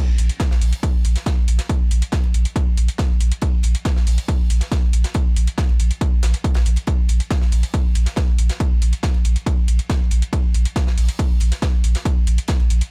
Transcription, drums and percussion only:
0.18 open hi-hat loud
0.18 ride medium
0.29 closed hi-hat medium
0.40 kick loud
0.40 snare loud
0.40 closed hi-hat medium
0.40 ride medium
0.51 snare medium
0.62 open hi-hat loud
0.62 open hi-hat medium
0.73 closed hi-hat medium
0.83 kick loud
0.83 closed hi-hat medium
0.83 ride medium
1.05 open hi-hat loud
1.05 ride medium
1.16 snare soft
1.16 closed hi-hat medium
1.26 kick loud
1.26 snare loud
1.26 closed hi-hat medium
1.26 ride medium
1.48 open hi-hat loud
1.48 ride medium
1.59 snare medium
1.59 closed hi-hat medium
1.69 kick loud
1.69 closed hi-hat medium
1.69 ride medium
1.91 open hi-hat loud
1.91 ride medium
2.02 closed hi-hat medium
2.02 ride soft
2.12 kick loud
2.12 snare loud
2.12 closed hi-hat medium
2.12 ride medium
2.24 ride soft
2.34 open hi-hat loud
2.34 ride medium
2.45 closed hi-hat medium
2.56 kick loud
2.56 closed hi-hat medium
2.56 ride medium
2.77 open hi-hat loud
2.77 ride medium
2.88 closed hi-hat medium
2.98 kick loud
2.98 snare loud
2.98 closed hi-hat medium
2.98 ride medium
3.20 open hi-hat loud
3.20 ride medium
3.32 closed hi-hat medium
3.42 kick loud
3.42 closed hi-hat medium
3.42 ride medium
3.63 open hi-hat loud
3.63 ride medium
3.75 closed hi-hat medium
3.85 kick loud
3.85 snare loud
3.85 closed hi-hat medium
3.85 ride medium
3.96 snare soft
4.07 open hi-hat loud
4.07 open hi-hat medium
4.18 closed hi-hat medium
4.28 kick loud
4.28 closed hi-hat medium
4.28 ride medium
4.50 open hi-hat loud
4.50 ride medium
4.61 snare soft
4.61 closed hi-hat medium
4.72 kick loud
4.72 snare loud
4.72 closed hi-hat medium
4.72 ride medium
4.93 open hi-hat loud
4.93 ride medium
5.04 snare medium
5.04 closed hi-hat medium
5.14 kick loud
5.14 closed hi-hat medium
5.14 ride medium
5.36 open hi-hat loud
5.36 ride medium
5.47 closed hi-hat medium
5.47 ride soft
5.58 kick loud
5.58 snare loud
5.58 closed hi-hat medium
5.58 ride medium
5.69 ride soft
5.80 open hi-hat loud
5.80 ride medium
5.91 closed hi-hat medium
6.01 kick loud
6.01 closed hi-hat medium
6.01 ride medium
6.23 snare loud
6.23 open hi-hat loud
6.23 ride medium
6.33 closed hi-hat medium
6.33 ride soft
6.44 kick loud
6.44 closed hi-hat medium
6.44 ride medium
6.54 snare loud
6.54 ride medium
6.65 open hi-hat loud
6.65 ride soft
6.76 closed hi-hat medium
6.76 ride medium
6.87 kick loud
6.87 closed hi-hat medium
6.87 ride medium
7.09 open hi-hat loud
7.09 ride medium
7.20 closed hi-hat medium
7.30 kick loud
7.30 snare loud
7.30 closed hi-hat medium
7.30 ride medium
7.42 snare soft
7.52 open hi-hat medium
7.52 open hi-hat loud
7.63 closed hi-hat medium
7.74 kick loud
7.74 closed hi-hat medium
7.74 ride medium
7.95 open hi-hat loud
7.95 ride medium
8.06 snare soft
8.06 closed hi-hat medium
8.16 kick loud
8.16 snare loud
8.16 closed hi-hat medium
8.16 ride medium
8.38 open hi-hat loud
8.38 ride medium
8.49 snare medium
8.49 closed hi-hat medium
8.60 kick loud
8.60 closed hi-hat medium
8.60 ride medium
8.82 open hi-hat loud
8.82 ride medium
8.93 closed hi-hat medium
8.93 ride soft
9.03 kick loud
9.03 snare loud
9.03 closed hi-hat medium
9.03 ride medium
9.14 ride soft
9.25 open hi-hat loud
9.25 ride medium
9.36 closed hi-hat medium
9.46 kick loud
9.46 closed hi-hat medium
9.46 ride medium
9.68 open hi-hat loud
9.68 ride medium
9.79 closed hi-hat medium
9.90 kick loud
9.90 snare loud
9.90 closed hi-hat medium
9.90 ride medium
10.11 open hi-hat loud
10.11 ride medium
10.22 closed hi-hat medium
10.33 kick loud
10.33 closed hi-hat medium
10.33 ride loud
10.54 open hi-hat loud
10.54 ride medium
10.65 closed hi-hat medium
10.76 kick loud
10.76 snare loud
10.76 closed hi-hat medium
10.76 ride medium
10.87 snare medium
10.98 open hi-hat loud
10.98 open hi-hat medium
11.09 closed hi-hat medium
11.19 kick loud
11.19 closed hi-hat medium
11.19 ride medium
11.40 open hi-hat loud
11.40 ride medium
11.52 snare soft
11.52 closed hi-hat medium
11.62 kick loud
11.62 snare loud
11.62 closed hi-hat medium
11.62 ride medium
11.84 open hi-hat loud
11.84 ride medium
11.95 snare medium
11.95 closed hi-hat medium
12.05 kick loud
12.05 closed hi-hat medium
12.05 ride medium
12.27 open hi-hat loud
12.27 ride medium
12.38 closed hi-hat medium
12.38 ride soft
12.48 kick loud
12.48 snare loud
12.48 closed hi-hat medium
12.48 ride medium
12.60 ride soft
12.70 open hi-hat loud
12.70 ride medium
12.81 closed hi-hat medium

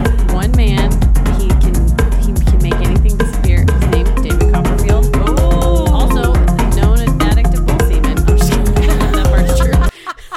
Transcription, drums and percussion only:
0.05 kick loud
0.05 cross-stick medium
0.05 cabasa medium
0.19 high bongo medium
0.19 cabasa soft
0.29 low bongo medium
0.29 cabasa soft
0.42 kick medium
0.42 high conga medium
0.42 cabasa medium
0.54 kick loud
0.54 cabasa soft
0.67 mid tom medium
0.67 cabasa soft
0.77 high bongo loud
0.77 low bongo medium
0.77 cabasa soft
0.91 low conga medium
0.91 cabasa medium
1.02 kick loud
1.02 high conga medium
1.02 low conga loud
1.02 cabasa soft
1.15 mid tom medium
1.15 low bongo medium
1.15 cabasa medium
1.26 high bongo loud
1.26 high conga medium
1.26 low conga medium
1.26 cabasa soft
1.39 cabasa soft
1.50 kick loud
1.50 mid tom medium
1.50 high bongo medium
1.50 cabasa medium
1.63 low bongo medium
1.63 high conga medium
1.63 cabasa soft
1.74 low conga loud
1.74 cabasa medium
1.88 cabasa soft
1.98 kick loud
1.98 cross-stick medium
1.98 low bongo medium
1.98 high conga soft
1.98 cabasa medium
2.12 high bongo medium
2.12 cabasa soft
2.23 cabasa soft
2.36 kick medium
2.36 high conga medium
2.36 cabasa medium
2.47 kick loud
2.47 low bongo medium
2.47 cabasa soft
2.60 mid tom medium
2.60 cabasa soft
2.71 cross-stick medium
2.71 high bongo loud
2.71 cabasa soft
2.85 low bongo medium
2.85 low conga medium
2.85 cabasa medium
2.96 kick loud
2.96 high conga medium
2.96 cabasa soft
3.09 cabasa medium
3.20 cross-stick medium
3.20 high conga medium
3.20 cabasa soft
3.33 low bongo medium
3.33 cabasa soft
3.44 kick loud
3.44 cabasa medium
3.57 high conga medium
3.57 cabasa soft
3.68 cross-stick medium
3.68 low bongo medium
3.68 cabasa medium
3.82 mid tom medium
3.82 high bongo loud
3.82 low conga medium
3.82 cabasa soft
3.93 kick loud
3.93 cross-stick medium
3.93 cabasa medium
4.06 high bongo medium
4.06 cabasa soft
4.17 cabasa medium
4.30 kick medium
4.30 low bongo medium
4.30 high conga medium
4.30 cabasa medium
4.41 kick loud
4.41 cabasa soft
4.55 mid tom medium
4.55 cabasa soft
4.65 high bongo loud
4.65 low bongo medium
4.65 cabasa soft
4.78 low conga medium
4.78 cabasa medium
4.90 kick loud
4.90 high conga medium
4.90 low conga loud
4.90 cabasa soft
5.03 mid tom medium
5.03 cabasa medium
5.13 high bongo loud
5.13 low bongo medium
5.13 high conga medium
5.13 low conga loud
5.13 cabasa soft
5.27 cabasa medium
5.38 kick loud
5.38 mid tom medium
5.38 high bongo loud
5.38 cabasa medium
5.51 low bongo medium
5.51 high conga loud
5.51 cabasa medium
5.61 low conga loud
5.61 cabasa medium
5.76 cabasa medium
5.86 kick loud
5.86 high conga medium
5.86 cabasa medium
6.00 high bongo medium
6.00 low bongo medium
6.00 cabasa medium
6.11 cabasa medium
6.24 kick medium
6.24 high conga medium
6.24 cabasa medium
6.35 kick loud
6.35 low bongo medium
6.35 cabasa medium
6.48 mid tom medium
6.48 cabasa medium
6.59 high bongo loud
6.59 cabasa medium
6.71 low conga medium
6.71 cabasa medium
6.82 kick loud
6.82 low bongo medium
6.82 high conga medium
6.82 cabasa medium
6.96 cabasa medium
7.07 high conga medium
7.07 cabasa medium
7.21 low bongo medium
7.21 cabasa medium
7.31 kick loud
7.31 cabasa loud
7.45 high conga loud
7.45 cabasa medium
7.55 cabasa medium
7.68 mid tom medium
7.68 high bongo medium
7.68 low bongo medium
7.68 low conga medium
7.68 cabasa medium
7.80 kick loud
7.80 cross-stick medium
7.80 cabasa medium
7.93 high bongo medium
7.93 cabasa medium
8.04 low bongo medium
8.04 cabasa medium
8.17 kick medium
8.17 high conga medium
8.17 cabasa medium
8.28 kick loud
8.28 cabasa medium
8.41 mid tom medium
8.41 cabasa medium
8.52 high bongo loud
8.52 low bongo medium
8.52 cabasa medium
8.66 low conga loud
8.66 cabasa medium
8.77 kick loud
8.77 high conga medium
8.77 low conga loud
8.77 cabasa medium
8.90 mid tom medium
8.90 low bongo medium
8.90 cabasa loud
9.01 high bongo loud
9.01 high conga medium
9.01 low conga loud
9.01 cabasa medium
9.14 cabasa medium
9.25 kick loud
9.25 mid tom medium
9.25 high bongo medium
9.25 cabasa medium
9.37 low bongo medium
9.37 high conga medium
9.37 cabasa medium
9.49 low conga loud
9.49 cabasa medium
9.62 cabasa medium
9.73 kick loud
9.73 low bongo loud
9.73 high conga medium
9.73 cabasa medium

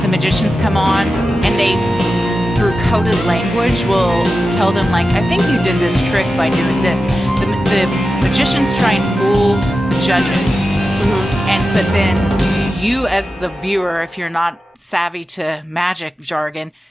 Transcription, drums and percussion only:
0.31 kick medium
0.31 snare medium
0.59 high tom medium
0.72 high tom medium
0.86 mid tom medium
1.14 floor tom medium
1.29 floor tom medium
1.43 kick loud
1.43 open hi-hat soft
1.99 snare loud
1.99 open hi-hat soft
2.55 kick medium
2.55 open hi-hat soft
2.84 kick medium
3.12 snare loud
3.12 open hi-hat medium
3.68 kick medium
3.68 open hi-hat medium
4.25 snare loud
4.25 open hi-hat medium
4.82 kick medium
4.82 open hi-hat medium
5.10 kick medium
5.38 snare loud
5.38 open hi-hat medium
5.95 kick medium
5.95 open hi-hat soft
6.52 snare loud
6.52 open hi-hat medium
7.09 kick medium
7.09 open hi-hat soft
7.37 kick medium
7.65 snare loud
7.65 open hi-hat medium
8.22 kick loud
8.22 open hi-hat medium
8.79 snare loud
8.79 open hi-hat medium
9.35 kick medium
9.35 open hi-hat medium
9.63 kick medium
9.91 snare medium
10.19 snare medium
10.33 snare medium
10.47 kick loud
10.47 crash medium
10.75 kick medium
10.75 crash soft
10.90 crash soft
11.04 kick medium
11.04 crash soft
11.18 crash soft
11.32 kick medium
11.32 crash medium
11.46 crash medium
11.60 kick medium
11.60 crash soft
11.74 snare loud
11.89 high tom loud
12.03 mid tom medium
12.17 mid tom loud
12.31 floor tom loud
12.39 kick loud
12.39 snare medium
12.39 crash loud

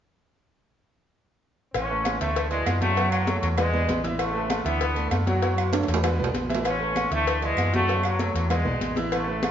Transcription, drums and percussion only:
1.74 cowbell loud
1.74 high conga soft
1.74 low agogo loud
1.74 claves medium
1.91 high conga soft
2.05 cowbell medium
2.05 high conga medium
2.05 low agogo loud
2.05 claves medium
2.21 cowbell medium
2.21 high conga soft
2.36 cowbell loud
2.36 high conga soft
2.36 low agogo medium
2.51 high conga soft
2.51 low agogo medium
2.66 cowbell medium
2.66 high conga medium
2.66 low timbale medium
2.66 low agogo loud
2.66 claves medium
2.82 cowbell medium
2.82 high conga medium
2.97 cowbell loud
2.97 high conga soft
2.97 low agogo medium
3.12 high conga soft
3.12 low agogo loud
3.12 claves medium
3.27 cowbell medium
3.27 high conga loud
3.43 cowbell medium
3.43 low agogo medium
3.58 cowbell loud
3.58 high conga soft
3.58 low conga medium
3.58 low agogo loud
3.58 claves medium
3.74 high conga soft
3.74 low conga medium
3.89 cowbell medium
3.89 high conga medium
3.89 low timbale medium
3.89 low agogo medium
4.04 cowbell medium
4.04 high conga medium
4.19 cowbell loud
4.19 high conga soft
4.19 low agogo loud
4.19 claves medium
4.36 high conga soft
4.50 cowbell medium
4.50 high conga loud
4.50 low agogo loud
4.50 claves medium
4.66 cowbell medium
4.66 high conga soft
4.81 cowbell loud
4.81 high conga soft
4.81 low agogo medium
4.96 high conga soft
4.96 low agogo medium
5.11 cowbell medium
5.11 high conga medium
5.11 low agogo loud
5.11 claves medium
5.27 cowbell medium
5.27 high conga loud
5.42 cowbell loud
5.42 high conga soft
5.42 low agogo medium
5.58 low agogo loud
5.58 claves medium
5.73 cowbell medium
5.73 high conga medium
5.73 high timbale loud
5.83 high timbale medium
5.88 cowbell medium
5.88 low agogo medium
5.94 low timbale loud
6.04 cowbell loud
6.04 high conga soft
6.04 low conga medium
6.04 low timbale medium
6.04 low agogo loud
6.04 claves medium
6.20 high conga soft
6.20 low conga medium
6.24 low timbale loud
6.34 cowbell medium
6.34 high conga medium
6.34 low agogo medium
6.50 cowbell medium
6.50 high conga medium
6.55 low timbale loud
6.65 cowbell loud
6.65 high conga soft
6.65 low agogo loud
6.65 claves medium
6.80 high conga soft
6.96 cowbell medium
6.96 high conga loud
6.96 low agogo loud
6.96 claves medium
7.11 cowbell medium
7.11 high conga soft
7.27 cowbell loud
7.27 high conga soft
7.27 low agogo medium
7.42 high conga soft
7.42 low agogo medium
7.57 cowbell medium
7.57 high conga medium
7.57 low agogo loud
7.57 claves medium
7.74 cowbell medium
7.74 high conga loud
7.89 cowbell loud
7.89 high conga soft
7.89 low agogo medium
8.03 high conga soft
8.03 low agogo loud
8.03 claves medium
8.19 cowbell medium
8.19 high conga loud
8.36 cowbell medium
8.36 low agogo medium
8.50 cowbell loud
8.50 high conga soft
8.50 low conga medium
8.50 low agogo loud
8.50 claves medium
8.65 high conga soft
8.65 low conga medium
8.81 cowbell medium
8.81 high conga medium
8.81 low agogo medium
8.96 cowbell medium
8.96 high conga medium
9.12 cowbell loud
9.12 high conga soft
9.12 low agogo loud
9.12 claves medium
9.28 high conga soft
9.43 cowbell medium
9.43 high conga loud
9.43 low agogo loud
9.43 claves medium

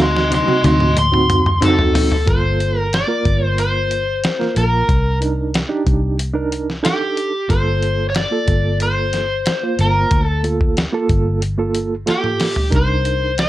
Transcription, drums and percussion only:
0.00 snare medium
0.17 snare medium
0.32 closed hi-hat medium
0.32 high tom medium
0.48 high tom medium
0.64 closed hi-hat medium
0.64 high tom medium
0.80 mid tom medium
0.97 closed hi-hat loud
0.97 mid tom loud
1.14 mid tom medium
1.30 closed hi-hat medium
1.30 mid tom loud
1.46 mid tom medium
1.62 closed hi-hat medium
1.62 mid tom medium
1.79 floor tom medium
1.95 floor tom loud
1.95 open hi-hat medium
2.12 floor tom medium
2.27 kick loud
2.27 closed hi-hat medium
2.60 closed hi-hat medium
2.93 snare medium
2.93 closed hi-hat medium
3.25 kick medium
3.25 closed hi-hat medium
3.58 closed hi-hat medium
3.91 closed hi-hat medium
4.24 snare loud
4.24 closed hi-hat medium
4.41 snare soft
4.56 closed hi-hat medium
4.89 kick loud
4.89 closed hi-hat medium
5.22 closed hi-hat medium
5.54 snare loud
5.54 closed hi-hat medium
5.87 kick medium
5.87 closed hi-hat medium
6.19 closed hi-hat medium
6.52 closed hi-hat medium
6.70 snare soft
6.85 snare medium
6.85 closed hi-hat medium
7.17 closed hi-hat medium
7.50 kick medium
7.50 closed hi-hat medium
7.83 closed hi-hat medium
8.15 snare medium
8.15 closed hi-hat medium
8.48 kick medium
8.48 closed hi-hat medium
8.80 closed hi-hat medium
9.13 snare soft
9.13 closed hi-hat medium
9.46 snare loud
9.46 closed hi-hat medium
9.79 closed hi-hat medium
10.11 kick loud
10.11 closed hi-hat medium
10.44 closed hi-hat soft
10.61 kick medium
10.77 snare medium
10.77 closed hi-hat medium
11.09 kick medium
11.09 closed hi-hat soft
11.42 closed hi-hat medium
11.75 closed hi-hat medium
12.07 snare medium
12.07 closed hi-hat medium
12.24 mid tom medium
12.40 snare medium
12.40 open hi-hat medium
12.56 floor tom medium
12.72 kick loud
12.72 closed hi-hat medium
13.05 closed hi-hat medium
13.38 snare medium
13.38 closed hi-hat medium

